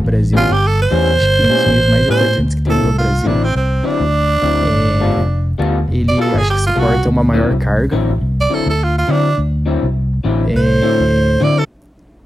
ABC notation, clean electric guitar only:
X:1
M:4/4
L:1/8
Q:"Swing 16ths" 1/4=103
K:Dmix
V:1 name="Clean electric guitar"
z [A,,G,B,^C] z [A,,G,B,C] z [A,,G,B,C] z [A,,G,B,C] | z [D,F,CE] z [D,F,CE] z [D,F,CE] z [D,F,CE] | z [G,B,=FA] z [G,B,FA] z [G,B,FA] z [G,B,FA] | z [D,F,CE] z [D,F,CE] z [D,F,CE] z [D,F,CE] |
z [D,F,CE] z [D,F,CE] z [D,F,CE] z [D,F,CE] |]